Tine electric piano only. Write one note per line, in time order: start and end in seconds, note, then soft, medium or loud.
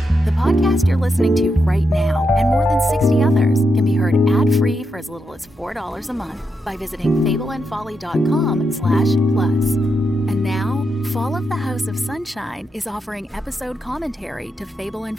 0.44 0.74 A#3 medium
0.44 0.74 D4 medium
0.44 0.75 F4 medium
0.44 0.75 G4 medium
1.18 1.47 A#3 medium
1.18 1.48 D4 medium
1.18 1.48 F4 medium
1.18 1.48 A4 medium
1.92 2.14 D#5 medium
2.16 2.27 G5 medium
2.29 2.51 D5 soft
2.29 2.51 F5 medium
2.29 2.51 G5 medium
2.53 2.88 C5 medium
2.53 2.87 F5 medium
2.66 3.00 A5 medium
2.89 3.24 A#4 soft
2.89 3.24 D#5 medium
3.01 4.06 G#2 medium
3.01 4.06 A#3 medium
3.01 4.07 C4 medium
3.01 4.07 D#4 medium
3.01 4.07 G4 medium
4.11 4.67 G#2 medium
4.11 4.67 A#3 medium
4.11 4.67 C4 medium
4.11 4.68 D#4 medium
4.11 4.68 G#4 medium
7.04 7.33 D#3 medium
7.04 7.33 A#3 medium
7.04 7.33 D4 medium
7.04 7.34 F4 medium
7.04 7.34 G4 medium
8.13 8.69 D#3 medium
8.13 8.69 A#3 medium
8.13 8.70 D4 medium
8.13 8.70 F4 medium
8.13 8.70 G4 medium
8.83 12.06 G#2 medium
8.83 12.08 A#3 medium
8.88 12.11 C4 medium
8.88 12.13 D#4 medium
8.93 12.16 G4 medium